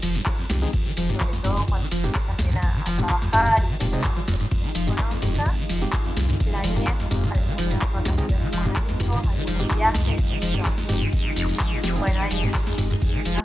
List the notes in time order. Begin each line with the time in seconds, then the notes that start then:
0.02 F1 F3, open hi-hat, shaker
0.15 F2, shaker
0.26 F3, kick, clap, ride, shaker
0.39 F2
0.50 C2 F2 G#3 C4 D#4 G4, snare, open hi-hat, shaker
0.62 F3 G#3 C4 D#4 G#4, shaker
0.73 F2, kick, snare, ride, shaker
0.86 F3
0.97 F1 F3, open hi-hat, shaker
1.09 F2 G#3 C4 D#4 G4, mid tom, shaker
1.20 F3, kick, clap, ride, shaker
1.33 F2, snare
1.44 F1 F2 G#3 C4 D#4 G4, mid tom, open hi-hat, shaker
1.57 F3, mid tom, shaker
1.68 F2, kick, ride, shaker
1.80 F3
1.91 F1 F3, open hi-hat, shaker
2.04 F2 G#3 C4 D#4 G4, shaker
2.15 F3, kick, clap, ride, shaker
2.28 F2
2.39 C2 F2, snare, open hi-hat, shaker
2.51 F3, mid tom, shaker
2.62 F2, kick, snare, ride, shaker
2.75 F3
2.86 F1 F3, open hi-hat, shaker
2.98 F2 G#3 C4 D#4 G4, mid tom, shaker
3.10 F3, kick, clap, ride, shaker
3.22 F2, snare
3.33 F1 F2 G#3 C4 D#4 G4, mid tom, open hi-hat, shaker
3.46 F3, mid tom, shaker
3.57 F2, kick, ride, shaker
3.69 F3
3.80 F1 A#2 G#3 C4 D#4 G4, open hi-hat, shaker
3.93 C3 G#3 C4 D#4 G#4, shaker
4.04 F2, kick, clap, ride, shaker
4.16 F3
4.28 F1 F2, snare, open hi-hat, shaker
4.40 G#2, shaker
4.51 F2 G#3 D#4 F4, kick, snare, ride, shaker
4.64 F3
4.75 F1 F3, open hi-hat, shaker
4.87 F2 G#3 C4 D#4 G4, mid tom, shaker
4.99 F3, kick, clap, ride, shaker
5.11 F2, snare
5.22 F1 F2 G#3 C4 D#4 G4, mid tom, open hi-hat, shaker
5.34 F3, mid tom, shaker
5.46 F2, kick, ride, shaker
5.58 F3
5.69 F1 F3, open hi-hat, shaker
5.82 F2 G#3 C4 D#4 G4, shaker
5.93 F3, kick, clap, ride, shaker
6.05 F2
6.17 C2 F2, snare, open hi-hat, shaker
6.29 F3, mid tom, shaker
6.40 F2, kick, snare, ride, shaker
6.53 F3
6.64 F1 F3, open hi-hat, shaker
6.76 F2 G#3 C4 D#4 G4, mid tom, shaker
6.87 F3, kick, clap, ride, shaker
7.00 F2, snare
7.11 F1 F2 G#3 C4 D#4 G4, mid tom, open hi-hat, shaker
7.23 F3, mid tom, shaker
7.35 F2, kick, ride, shaker
7.47 F3
7.58 F1 F3, open hi-hat, shaker
7.71 F2, shaker
7.82 F3, kick, clap, ride, shaker
7.94 F2
8.05 C2 F2 G#3 C4 D#4 G4, snare, open hi-hat, shaker
8.18 F3 G#3 C4 D#4 G#4, shaker
8.29 F2, kick, snare, ride, shaker
8.41 F3
8.53 F1 F3, open hi-hat, shaker
8.65 F2 G#3 C4 D#4 G4, mid tom, shaker
8.76 F3, kick, clap, ride, shaker
8.89 F2, snare
9.00 F1 F2 G#3 C4 D#4 G4, mid tom, open hi-hat, shaker
9.12 F3, mid tom, shaker
9.24 F2, kick, ride, shaker
9.36 F3
9.47 F1 F3, open hi-hat, shaker
9.60 F2 G#3 C4 D#4 G4, shaker
9.71 F3, kick, clap, ride, shaker
9.83 F2
9.94 C2 F2, snare, open hi-hat, shaker
10.07 F3, mid tom, shaker
10.18 F2, kick, snare, ride, shaker
10.31 F3
10.42 F1 F3, open hi-hat, shaker
10.54 F2 G#3 C4 D#4 G4, mid tom, shaker
10.65 F3, kick, clap, ride, shaker
10.78 F2, snare
10.89 F1 F2 G#3 C4 D#4 G4, mid tom, open hi-hat, shaker
11.01 F3, mid tom, shaker
11.13 F2, kick, ride, shaker
11.25 F3
11.36 F1 F2, open hi-hat, shaker
11.49 F2, shaker
11.60 F3, kick, clap, ride, shaker
11.72 G#2
11.84 F1 F3 G#3 C4 D#4 G4, snare, open hi-hat, shaker
11.96 F2 G#3 C4 D#4 G#4, shaker
12.07 F2 G#4, kick, snare, ride, shaker
12.20 F3
12.31 F1 F3, open hi-hat, shaker
12.43 F2 G#3 C4 D#4 G4, mid tom, shaker
12.54 F3, kick, clap, ride, shaker
12.67 F2, snare
12.78 F1 F2 G#3 C4 D#4 G4, mid tom, open hi-hat, shaker
12.90 F2, mid tom, shaker
13.02 F2, kick, ride, shaker
13.14 F3
13.25 F1 F3, open hi-hat, shaker